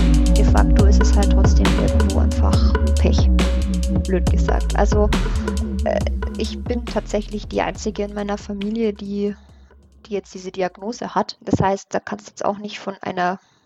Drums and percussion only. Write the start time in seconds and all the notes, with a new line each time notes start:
0.14 closed hi-hat
0.26 closed hi-hat
0.36 closed hi-hat
0.48 kick
0.57 closed hi-hat
0.79 kick, closed hi-hat
1.01 cross-stick
1.13 closed hi-hat
1.23 closed hi-hat
1.44 kick, cross-stick
1.66 snare, closed hi-hat
1.78 cross-stick
1.88 closed hi-hat
2.00 cross-stick, closed hi-hat
2.10 closed hi-hat
2.31 closed hi-hat
2.53 kick, closed hi-hat
2.75 cross-stick
2.87 closed hi-hat
2.97 closed hi-hat
3.18 kick
3.40 snare, closed hi-hat
3.62 closed hi-hat
3.74 closed hi-hat
3.83 closed hi-hat
3.96 kick
4.05 closed hi-hat
4.27 kick, closed hi-hat
4.48 cross-stick
4.61 closed hi-hat
4.70 closed hi-hat
4.92 kick, cross-stick
5.14 snare, closed hi-hat
5.26 cross-stick
5.36 closed hi-hat
5.48 cross-stick, closed hi-hat
5.57 closed hi-hat
5.79 closed hi-hat
6.01 kick, closed hi-hat
6.22 cross-stick
6.35 closed hi-hat
6.44 closed hi-hat
6.66 kick
6.88 snare, closed hi-hat
7.10 closed hi-hat
7.22 closed hi-hat
7.31 closed hi-hat
7.43 kick
7.53 closed hi-hat
7.75 kick, closed hi-hat
7.97 cross-stick
8.09 closed hi-hat
8.19 closed hi-hat
8.40 kick, cross-stick
8.62 snare, closed hi-hat
8.74 cross-stick
8.84 closed hi-hat
8.96 cross-stick, closed hi-hat
9.05 closed hi-hat
9.27 closed hi-hat
9.49 kick, closed hi-hat
9.71 cross-stick
9.83 kick, closed hi-hat
9.92 closed hi-hat
10.14 kick, cross-stick
10.36 snare, closed hi-hat
10.58 closed hi-hat
10.70 closed hi-hat
10.79 closed hi-hat
10.92 kick
11.01 closed hi-hat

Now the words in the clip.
de facto ist es halt trotzdem irgendwo einfach Pech. Blöd gesagt. Also äh, ich bin tatsächlich die Einzige in meiner Familie, die, die jetzt diese Diagnose hat. Das heißt, da kannst du jetzt auch nicht von einer,